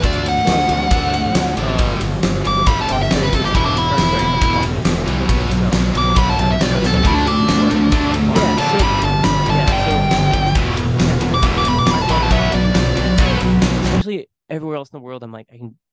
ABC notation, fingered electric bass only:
X:1
M:4/4
L:1/8
Q:1/4=137
K:Em
V:1 name="Fingered electric bass" clef=bass
D,,2 D,, D,, D,,2 D,, A,,, | G,,, G,,, G,,, G,,, G,,, G,,, G,,, G,,, | E,,,2 E,,, E,,, E,,,2 E,,, C,, | B,,, B,,, B,,, B,,, B,,, B,,, B,,, B,,, |
D,,2 D,, D,, D,,2 D,, D, | G,,, G,,, G,,, G,,, G,,, G,,, G,,, G,,, | E,,,2 E,,, E,,, E,,,2 E,,, ^A,,, | B,,, B,,, B,,, B,,, B,,, B,,, B,,, B,,, |]